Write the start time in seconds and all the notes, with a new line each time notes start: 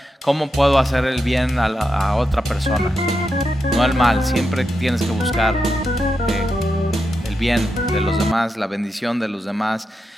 0.21 ride
0.53 C#2, hi-hat pedal, ride
0.73 ride
0.85 ride
1.16 C#2, hi-hat pedal, ride
1.37 ride
1.49 ride
1.81 C#2, hi-hat pedal, ride
2.00 ride
2.32 kick
2.45 C#2, hi-hat pedal, ride
2.65 C#4, ride
2.76 F#2 F#4, ride
2.96 F4, snare, ride
3.08 snare, hi-hat pedal, ride
3.27 F2, ride
3.32 C#4
3.40 C#2, ride
3.45 D#4
3.60 C#4, ride
3.72 B1, snare, hi-hat pedal, ride
3.92 ride
3.96 C4
4.04 C2, ride
4.36 F#2, snare, hi-hat pedal, ride
4.56 ride
4.68 F2, ride
4.88 ride
5.01 snare, hi-hat pedal, ride
5.20 B3, ride
5.32 A#1 F4, ride
5.54 D#4
5.64 snare, hi-hat pedal, ride
5.83 G#1 B3, ride
5.96 F1 C#4, ride
6.19 A#3
6.28 snare, hi-hat pedal, ride
6.48 G3, ride
6.60 E2, ride
6.93 snare, hi-hat pedal, ride
7.13 ride
7.24 A1, ride
7.57 snare, hi-hat pedal, ride
7.75 A1 B3, ride
7.87 D2 F#4, ride
8.07 E4
8.20 snare, hi-hat pedal, ride